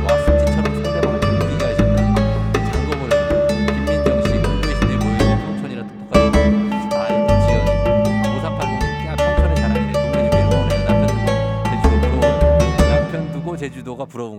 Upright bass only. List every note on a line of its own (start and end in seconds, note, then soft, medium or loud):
0.00 0.24 D2 medium
0.27 1.16 D2 medium
1.22 1.75 G1 medium
1.78 2.67 A1 medium
2.73 3.26 D2 medium
3.30 4.19 D2 medium
4.25 4.78 G1 medium
4.82 5.17 A1 medium
5.20 5.34 A1 loud
6.15 6.29 D2 medium
6.34 6.48 D2 medium
7.29 7.81 G1 medium
7.86 8.75 A1 medium
8.81 9.34 D2 loud
9.37 10.26 D2 loud
10.32 10.85 G1 medium
10.89 11.78 A1 loud
11.83 12.37 D2 medium
12.41 12.74 D2 medium
12.79 12.97 D2 medium